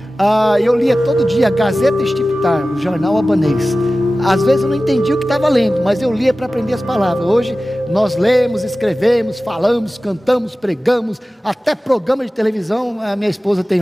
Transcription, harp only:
0.00 0.86 C2 soft
0.00 1.44 G3 soft
0.00 2.11 A#3 soft
0.00 2.11 C4 soft
0.00 2.01 D#4 soft
0.00 2.13 G4 soft
0.00 1.69 A#4 soft
0.00 2.12 C5 medium
0.87 3.43 C2 soft
1.16 3.14 G2 soft
1.45 2.86 G3 soft
1.75 2.29 D4 soft
2.02 2.57 D#4 soft
2.30 4.29 D4 soft
2.59 4.62 D#4 soft
2.87 3.71 G3 soft
3.15 3.99 G2 soft
3.44 6.47 C2 soft
3.72 5.68 G3 soft
4.00 6.07 G2 soft
4.30 4.96 D4 soft
4.63 5.31 D#4 soft
4.97 6.82 D4 soft
5.32 9.22 D#4 soft
5.69 6.65 G3 soft
6.08 6.52 G2 soft
6.48 10.38 C2 soft
6.57 10.47 G2 soft
6.66 10.23 G3 soft
6.74 10.00 C4 soft
6.84 10.09 D4 soft
6.92 10.18 G4 soft

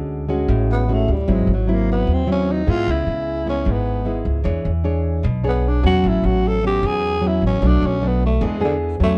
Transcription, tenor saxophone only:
0.72 0.95 B3 medium
0.94 1.13 A3 medium
1.11 1.35 G3 medium
1.34 1.51 G#3 medium
1.54 1.75 F#3 medium
1.73 1.90 A#3 medium
1.92 2.15 B3 medium
2.13 2.30 C4 medium
2.32 2.53 C#4 medium
2.52 2.71 D#4 medium
2.70 2.93 F4 loud
2.91 3.49 E4 medium
3.49 3.73 C#4 medium
3.71 4.28 B3 medium
5.48 5.70 B3 medium
5.68 5.86 D4 medium
5.86 6.10 F#4 loud
6.09 6.27 E4 medium
6.26 6.49 F#4 medium
6.48 6.65 A4 loud
6.67 6.88 G4 loud
6.87 7.29 G#4 loud
7.27 7.45 E4 medium
7.47 7.70 C#4 medium
7.68 7.88 D4 medium
7.86 8.09 C#4 medium
8.07 8.24 B3 medium
8.26 8.48 A3 medium
8.46 8.64 G#3 medium
8.64 8.75 D3 medium
9.03 9.18 A3 medium

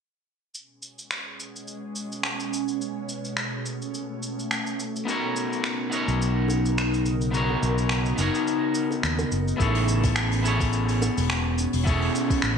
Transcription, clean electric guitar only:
5.05 5.88 B3 medium
5.05 5.89 D#4 medium
5.05 5.89 F#4 medium
5.05 5.90 A#4 medium
5.10 5.91 C#5 medium
5.90 7.29 B3 medium
5.90 7.30 D#4 medium
5.90 7.31 F#4 medium
5.90 7.31 A#4 medium
5.95 7.32 C#5 medium
7.31 8.14 B3 medium
7.31 8.15 D#4 medium
7.31 8.16 F#4 medium
7.31 8.16 A#4 medium
7.37 8.17 C#5 medium
8.16 9.56 B3 medium
8.16 9.56 D#4 medium
8.16 9.57 F#4 medium
8.20 9.58 A#4 medium
8.20 9.58 C#5 medium
9.57 10.40 B3 medium
9.57 10.41 E4 medium
9.57 10.42 G#4 medium
9.57 10.42 A4 medium
9.62 10.43 C#5 medium
10.42 11.82 B3 medium
10.42 11.83 E4 medium
10.42 11.83 G#4 medium
10.42 11.84 A4 medium
10.48 11.85 C#5 medium
11.84 12.58 B3 medium
11.84 12.58 E4 medium
11.84 12.58 G#4 medium
11.84 12.58 A4 medium
11.89 12.58 C#5 medium

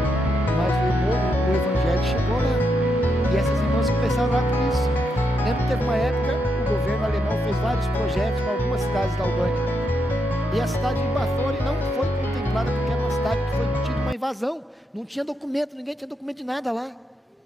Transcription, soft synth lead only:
0.00 0.17 D#5 loud
0.16 0.47 E5 loud
0.48 0.71 D#5 loud
0.70 1.13 F#5 loud
1.12 1.35 D#5 loud
1.34 2.18 C#5 loud
2.40 3.21 B4 loud
3.25 3.58 C#5 loud
3.57 3.69 D#5 loud
3.68 4.10 C#5 loud
4.10 5.34 B4 medium
5.80 6.62 B4 medium
6.66 6.96 C#5 medium
6.98 7.32 D#5 loud
7.30 7.52 C#5 medium
7.51 7.95 E5 loud
7.94 8.17 C#5 medium
8.16 9.02 B4 medium
9.24 10.06 B4 medium
10.10 10.44 C#5 medium
10.43 10.76 D#5 loud
10.74 11.27 C#5 medium
11.27 11.61 C#5 medium
11.60 11.82 D#5 medium
11.81 12.23 C#5 medium
12.24 12.54 G#4 medium
12.67 13.49 B4 medium
13.52 13.82 C#5 medium
13.85 14.12 D#5 loud

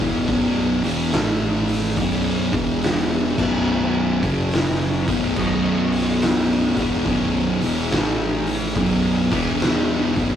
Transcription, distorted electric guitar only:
0.00 0.28 E2 medium
0.00 0.28 B2 loud
0.00 0.28 E3 loud
0.28 0.83 B1 medium
0.28 0.83 F#2 loud
0.28 0.83 B2 loud
0.83 1.12 E2 medium
0.83 1.12 B2 loud
0.83 1.12 E3 medium
1.13 1.96 A2 medium
1.13 1.97 E3 medium
1.13 1.97 A3 loud
1.97 2.51 B1 loud
1.97 2.52 F#2 loud
1.97 2.51 B2 loud
2.52 3.36 E2 loud
2.52 3.36 B2 loud
2.52 3.37 E3 loud
3.37 4.21 B1 medium
3.37 4.21 F#2 medium
3.37 4.21 B2 loud
4.22 5.06 F#2 medium
4.22 5.06 C#3 loud
4.22 5.07 F#3 loud
5.07 5.35 B1 medium
5.07 5.36 F#2 medium
5.07 5.36 B2 loud
5.36 6.75 B1 loud
5.36 6.76 F#2 loud
5.36 6.76 B2 loud
6.78 7.06 E2 medium
6.78 7.06 B2 medium
6.78 7.06 E3 loud
7.06 7.60 B1 medium
7.06 7.60 F#2 loud
7.06 7.61 B2 loud
7.63 7.91 E2 medium
7.63 7.91 B2 loud
7.63 7.91 E3 loud
7.91 8.75 A2 loud
7.91 8.76 E3 medium
7.91 8.76 A3 loud
8.75 9.31 B1 loud
8.75 9.32 F#2 loud
8.75 9.32 B2 loud
9.31 10.14 E2 medium
9.31 10.15 B2 medium
9.31 10.15 E3 loud
10.16 10.36 B1 medium
10.16 10.36 F#2 loud
10.16 10.36 B2 loud

